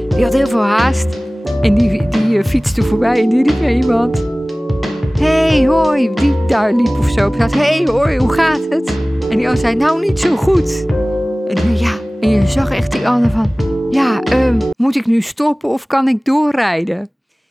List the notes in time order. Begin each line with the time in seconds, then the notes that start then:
0.11 G#1 G#3 D#4 F#4 C5, kick, closed hi-hat
0.46 closed hi-hat
0.78 D#2, cross-stick, snare, closed hi-hat
1.12 snare, closed hi-hat
1.44 C#2 C#3 B3 F4 D5, closed hi-hat
1.63 kick
1.80 kick, closed hi-hat
2.00 kick
2.14 cross-stick, snare, closed hi-hat
2.46 G1, kick, closed hi-hat
2.66 kick, closed hi-hat
2.79 F#1 F#3 C#4 E4 A4, kick, closed hi-hat
3.15 F#4 F#5, closed hi-hat
3.48 C#2, cross-stick, snare, closed hi-hat
3.82 E1 E3 D4 F#4 A4, closed hi-hat
4.14 E5 E6, kick, closed hi-hat
4.49 C#5 C#6, closed hi-hat
4.70 kick
4.83 cross-stick, snare, closed hi-hat
5.03 kick
5.16 A1 E3 D4 F#4 A4, kick, closed hi-hat
5.50 G#1 G#3 D#4 F#4 C5 C6, kick, closed hi-hat
5.85 closed hi-hat
6.16 D#2 A#4 A#5, cross-stick, snare, closed hi-hat
6.52 snare, closed hi-hat
6.71 B4 B5
6.83 C#2 C#3 B3 D4 F4, closed hi-hat
7.02 kick
7.19 kick, closed hi-hat
7.39 kick
7.52 C#5 C#6, cross-stick, snare, closed hi-hat
7.87 G1, closed hi-hat
8.05 kick
8.19 F#1 F#3 C#4 E4 A4, kick, closed hi-hat
8.55 closed hi-hat
8.87 C#2, cross-stick, snare, closed hi-hat
9.21 E1 E3 D4 F#4 A4, closed hi-hat
9.53 kick, closed hi-hat
9.89 closed hi-hat
10.09 kick
10.23 cross-stick, snare, closed hi-hat
10.42 kick
10.55 A1 E3 D4 F#4 A4, kick, closed hi-hat
10.90 G#1 G#3 D#4 F#4 C5, kick
11.57 D#2, cross-stick, snare
11.92 snare
12.23 C#2 C#3 B3 F4 D5
12.42 kick
12.59 kick
12.79 kick
12.92 cross-stick, snare
13.25 G1, kick
13.45 kick
13.58 F#1 F#3 C#4 E4 A4, kick, closed hi-hat
13.94 F#4 F#5, closed hi-hat
14.26 C#2, cross-stick, snare, closed hi-hat, tambourine
14.60 E1 E3 D4 F#4 A4, closed hi-hat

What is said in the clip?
Die had heel veel haast. En die, die uh, fietste voorbij en die riep naar iemand... hey, hoi. Die daar liep of zo. Hé, hey, hoi, hoe gaat het? En die ander zei, nou, niet zo goed. En ja, en je zag echt die ander van... Ja, uh, moet ik nu stoppen of kan ik doorrijden?